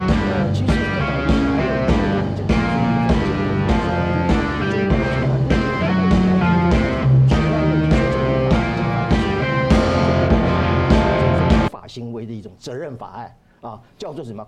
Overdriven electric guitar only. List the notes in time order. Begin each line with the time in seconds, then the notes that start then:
0.12 G2 G3
0.41 G2
0.70 G3 G4
0.99 C#3 C#4
1.58 C3 C4
1.89 G2 G3
2.19 G2
2.50 A#2 A#3
3.09 G2 G3
3.69 F2 F3
4.30 D3 D4
4.61 G3 G4
4.91 C3 C4
5.22 C3
5.51 C4 C5
5.81 F#3 F#4
6.41 F3 F4
6.71 C3 C4
7.02 C3
7.32 D#3 D#4
7.92 C3 C4
8.53 A#2 A#3
9.11 G3 G4
9.42 C4 C5
9.71 F2 C3 F3
10.31 F2 C3 F3
10.60 F2 C3 F3
10.91 F2 C3 F3
11.51 F2 C3 F3